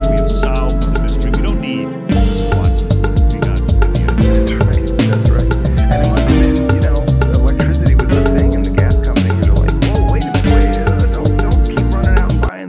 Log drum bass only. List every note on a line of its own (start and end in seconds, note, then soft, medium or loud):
2.12 2.86 G1 loud
2.91 3.41 G1 loud
3.43 3.68 A#1 medium
3.69 3.94 G1 loud
3.95 4.20 A#1 medium
4.21 4.59 A1 loud
4.61 4.98 A1 loud
4.99 5.24 A2 loud
5.25 5.38 A1 loud
5.39 5.64 A#1 loud
5.65 5.77 C2 medium
5.91 6.03 A1 medium
6.04 6.31 A#1 loud
6.29 7.04 C2 loud
7.08 7.58 C2 loud
7.60 7.85 D2 loud
7.86 8.11 A#1 loud
8.12 8.37 F#1 loud
8.38 8.77 F#1 loud
8.78 9.15 F#1 loud
9.17 9.42 F#2 loud
9.42 9.56 F#1 loud
9.56 9.81 G1 loud
9.82 9.94 A1 medium
9.95 10.08 F#1 loud
10.08 10.21 G1 medium
10.35 10.46 F#1 medium
10.47 11.21 G1 loud
11.25 11.76 G1 loud
11.78 12.03 A#1 medium
12.04 12.29 G1 medium
12.30 12.49 A#1 medium